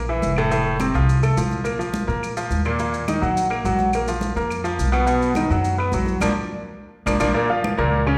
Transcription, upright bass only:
Already playing: A#1
0.23 F1
0.95 C2
1.37 A#1
2.08 A#2
2.50 D#2
3.22 A#1
3.65 A#1
4.36 F2
4.79 B1
5.50 F#2
5.93 A#1
6.21 A#1
7.06 A#1
7.20 A#1
7.78 C#2

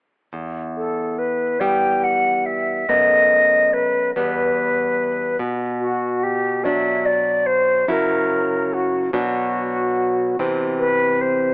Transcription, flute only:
0.77 A4
1.18 B4
1.60 G5
2.04 F#5
2.46 E5
2.89 D#5
3.73 B4
4.14 B4
5.80 F#4
6.23 G4
6.64 E5
7.06 D5
7.46 C5
7.90 A#4
8.73 F#4
9.14 F#4
10.79 B4
11.21 C5

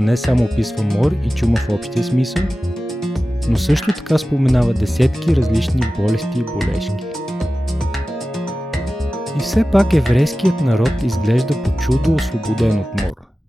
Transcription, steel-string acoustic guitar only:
Already playing: C#3
0.24 F3
0.38 G#3
0.63 A#3
0.77 C#3
0.90 F3
1.03 C#3
1.30 F3
1.43 G#3
1.70 A#3
1.83 C#3
1.97 F3
2.09 C#3
2.36 F3
2.50 G#3
2.76 A#3
2.89 C#3
3.02 F3
3.16 C#3
3.43 D#3
3.56 F#3
3.83 B3
3.96 C#3
4.09 D#3
4.22 C#3
4.49 D#3
4.62 F#3
4.88 B3
5.01 C#3
5.14 D#3
5.28 D#3
5.54 F3
5.68 F#3
5.95 A#3
6.08 D#3
6.22 F3
6.35 D#3
6.62 F3
6.75 F#3
7.01 A#3
7.14 D#3
7.28 F3
7.41 C#3
7.68 F3
7.81 G#3
8.07 A#3
8.21 C#3
8.34 F3
8.48 C#3
8.74 F3
8.87 G#3
9.13 A#3
9.26 C#3
9.40 F3
9.53 C#3
9.79 F3
9.92 G#3
10.19 A#3
10.32 C#3
10.45 F3
10.58 C#3
10.85 F3
10.98 G#3
11.25 A#3
11.38 C#3
11.52 F3
11.65 C#3
11.91 D#3
12.05 F#3
12.31 B3
12.45 C#3
12.58 D#3
12.71 C#3
12.98 B3

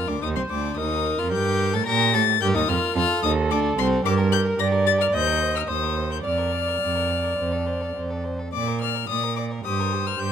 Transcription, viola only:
Already playing: A#4
0.22 C5
0.77 A#4
1.86 G4
2.41 A#4
2.95 A4
4.05 A#4
4.59 D5
5.13 D#5
5.68 C5
6.24 D5
9.65 C5

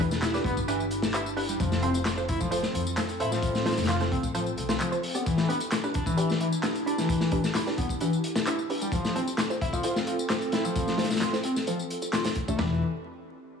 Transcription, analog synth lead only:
0.22 E4
0.45 B3
0.68 E3
1.14 E4
1.49 G3
1.60 F3
1.72 F3
1.82 C4
2.29 E4
2.40 F3
2.51 F3
2.74 F3
3.20 E4
3.32 F3
3.66 F3
3.89 F4
4.12 C4
4.34 F3
4.80 F3
5.15 B3
5.26 E3
5.38 E3
5.49 B3
5.95 D4
6.06 E3
6.17 E3
6.41 E3
6.87 D4
6.99 E3
7.32 E3
7.55 E4
7.78 B3
8.01 E3
8.47 E4
8.82 G3
8.93 F3
9.05 F3
9.16 C4
9.62 E4
9.73 F3
9.84 F3
10.07 F3
10.53 E4
10.65 F3
10.99 F3
11.22 F4
11.44 C4
11.68 F3
12.13 F4
12.48 A3
12.59 E3

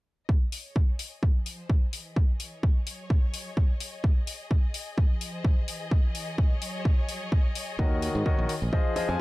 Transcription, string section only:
0.29 D#5
0.54 C#5
0.72 G#4
1.23 F3
1.55 C5
1.93 E3
2.35 C#5
2.87 F#3
4.98 F3
5.30 C5
5.68 E3
6.10 C#5
6.62 F#3
9.05 C5

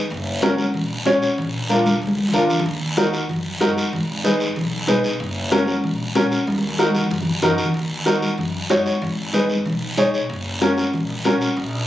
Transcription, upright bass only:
0.11 F#1
0.75 A#1
1.06 A#1
1.38 A#1
2.02 D2
2.34 D2
2.66 D#2
3.29 F#2
3.61 F#2
3.93 G#1
4.57 B1
4.88 B1
5.20 F#1
5.84 A#1
6.48 D#2
7.11 F#2
7.43 F#2
7.74 D#2
8.38 F#2
8.70 F#2
9.02 G#1
9.65 B1
9.98 B1
10.29 F#1
10.93 A#1
11.25 A#1
11.57 A#1

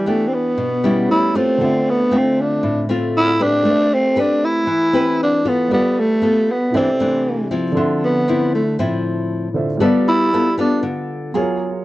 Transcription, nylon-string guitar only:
Already playing: E3
0.06 B3 D4 G4
0.58 B2
0.84 G3 C#4 E4
1.35 A3 C4 F4
1.61 D3
2.11 A3 C4 F4
2.63 A2
2.89 A3 C4 F4
3.40 C4 G4 B4
3.65 A3
4.16 C4 G4 B4
4.67 E3
4.93 C4 G4 B4
5.45 B3 F4 A4
5.71 G3
6.22 B3 F4 A4
6.74 C3 E3 A3 D4
7.00 E3 A3 D4
7.51 F3 C4 E4
7.77 D3
8.28 F3 C4 E4
8.79 A2 F3 C4 E4
9.80 G3 B3 F4 A4
10.33 B3 F4 A4
10.58 B3 F4 A4
10.83 D3
11.34 A#3 F4 G#4

